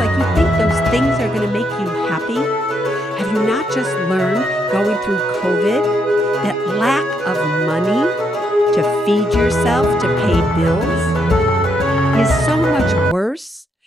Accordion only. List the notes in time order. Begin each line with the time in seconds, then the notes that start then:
Already playing: D#5
0.20 B4
0.35 E5
1.36 B4
1.49 B4
1.60 B4
1.71 G#4
1.86 G#4
2.04 B4
2.20 B4
2.35 A4
2.70 B4
2.85 C#5
3.19 B4
3.35 A4
3.69 B4
3.85 C#5
4.19 E5
4.35 D#5
4.70 B4
4.85 B4
5.36 B4
5.71 G#4
5.86 G#4
6.04 B4
6.21 B4
6.36 G#4
6.69 B4
6.86 C#5
7.20 B4
7.36 B4
7.69 G#4
7.84 G#4
8.02 B4
8.19 A4
8.35 G#4
9.33 B4
9.67 G#4
9.83 G#4
10.00 B4
10.15 B4
10.31 A4
10.61 C#5
10.66 B4
10.80 C#5
11.15 B4
11.30 A4
11.64 B4
11.80 C#5
12.15 E5
12.30 D#5
12.63 B4
12.79 B4